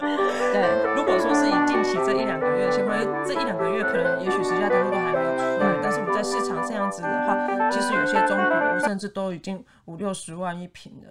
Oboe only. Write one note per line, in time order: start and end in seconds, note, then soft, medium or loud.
0.17 0.27 D5 soft
0.41 0.51 D5 soft
0.63 0.73 D5 medium
0.86 0.96 D5 medium
1.08 1.18 D5 medium
1.29 1.39 D5 medium
1.51 1.61 D5 medium
1.72 1.82 D5 soft
1.96 2.06 E5 soft
2.18 2.29 E5 soft
2.42 2.52 D5 soft
2.65 2.75 D5 soft
2.89 2.99 D5 soft
3.14 3.24 D5 soft
3.36 3.46 E5 soft
3.59 3.69 E5 soft
3.82 3.92 F#5 soft
4.04 4.14 F#5 soft
4.26 4.36 D5 soft
4.49 4.58 D5 soft
4.72 4.81 D5 medium
4.96 5.05 D5 soft
5.16 5.26 E5 medium
5.39 5.49 E5 medium
5.61 5.71 D5 medium
5.84 5.95 D5 soft
6.06 6.17 D5 soft
6.31 6.42 D5 soft
6.55 6.66 D5 soft
6.80 6.90 D5 soft
7.03 7.25 G5 soft
7.26 7.47 G5 soft
7.48 7.71 G5 soft
7.73 7.94 G5 soft
7.95 8.16 F#5 soft
8.17 8.39 F#5 soft
8.39 8.61 F#5 soft
8.62 8.83 F#5 soft
8.83 8.87 G5 medium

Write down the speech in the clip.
对， 如果说是以近期这一两个月的情况，因为这一两个月可能也许实价登录都还没有出来，嗯，但是我们在市场这样子的话，其实有些中古屋甚至都已经五六十万一坪了。